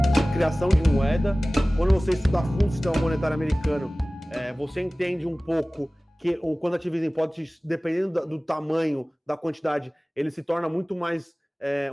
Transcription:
Already playing: C#2 D3 F3 B3
0.00 F5, ride
0.13 G#1 G#5, cross-stick, hi-hat pedal, ride
0.40 cross-stick
0.71 muted upright bass stroke, kick, ride
0.85 F#1 E3 G#3 A3, kick, ride
1.43 ride
1.54 E1, cross-stick, hi-hat pedal, ride
1.90 A#1, kick
2.12 ride
2.25 B1 D3 E3 A3 C#4, kick, ride
2.60 kick
2.83 ride
2.94 B1 D#3 A3 C#4 B5, cross-stick, hi-hat pedal, ride
3.50 A5, muted upright bass stroke, kick, ride
3.64 E2 F#3 G#3 C#4 D4, kick, ride
4.00 G#5, kick
4.22 ride
4.34 C#2, cross-stick, hi-hat pedal, ride
4.69 C2 B5
4.91 ride
5.04 C#2 F3 B3 D4, ride
5.33 C6
5.39 C#6, kick
5.62 ride
5.68 C#6
5.73 G#1 B5, cross-stick, hi-hat pedal, ride
5.98 cross-stick
6.08 G#5
6.29 muted upright bass stroke, kick, ride
6.43 F#1 G#3 A3 E4 A5, kick, ride
6.68 cross-stick
6.79 kick
7.02 ride
7.13 A1, cross-stick, hi-hat pedal, ride
7.49 kick
7.70 ride

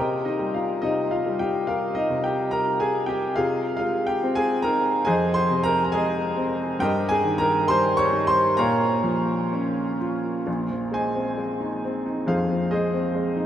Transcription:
Already playing: C3 G5
0.00 G4 A#4 D#5
0.25 D#4 D#5
0.39 G3
0.54 F4 F5
0.82 C3 D#4 D#5
1.11 F4 F5
1.26 G3
1.39 G4 G5
1.67 F4 A#4 F5
1.95 D#4 D#5
2.10 C3
2.24 G4 G5
2.51 A#4 A#5
2.80 G#4 G#5
3.06 G4 G5
3.36 C3 F4 G#4 F5
3.77 G#3 F4 F5
4.07 G4 G5
4.23 C4
4.35 G#4 G#5
4.62 D#4 A#4 A#5
5.05 F2 G#4 C5 D#5 G#5
5.34 C5 C6
5.50 C3
5.64 A#4 A#5
5.85 A#5
5.92 G#3 G#4 D#5 G#5
6.37 C4
6.79 G2 G4 A#4 D#5 G5
7.09 G#4 G#5
7.24 D#3
7.38 A#4 A#5
7.68 G3 C5 C6
7.97 C#5 C#6
8.12 D#4
8.27 C5 C6
8.57 A#2 A#4 C#5 F5 A#5
9.03 F3
9.53 C#4
10.01 F4
10.47 A#1 A#2
10.71 F3
10.91 G#3 C5 D#5 G#5
11.15 C4
11.37 G#3
11.60 D#4
11.84 C4
12.06 D#4
12.27 F2 F3 G#4 C5 F5
12.50 F3
12.71 G#3 G#4 C5 D#5
12.94 C4
13.15 G#3
13.37 D#4

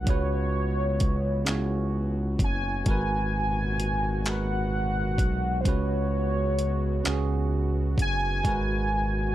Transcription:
Already playing: F#4 F#5
0.05 C#2 C#3 B3 C#4 F#4, kick, closed hi-hat
0.09 B4 C#5
1.00 kick, closed hi-hat
1.45 C#2 C#3 C#4 E4, clap, closed hi-hat
1.50 C#5
1.55 F#4
2.39 F#1, kick, closed hi-hat
2.44 G#5
2.85 G#1 A#2 B2 G#3 F#4 A#4 G#5, kick, closed hi-hat
2.91 B4
3.80 closed hi-hat
4.25 G#3 F#4 A#4, clap, closed hi-hat
4.29 B4 F#5
5.18 B1, kick, closed hi-hat
5.61 C#3 C5
5.65 C#2 C#3 B3 C#4 F#4 B4 C#5, kick, closed hi-hat
6.59 closed hi-hat
7.04 C#2 C#3 C#4 F#4, clap, closed hi-hat
7.10 G#4
7.98 F#1 G#5, kick, closed hi-hat
8.43 G#1 A#2 B2 G#3 F#4 A#4, kick, closed hi-hat
8.49 B4

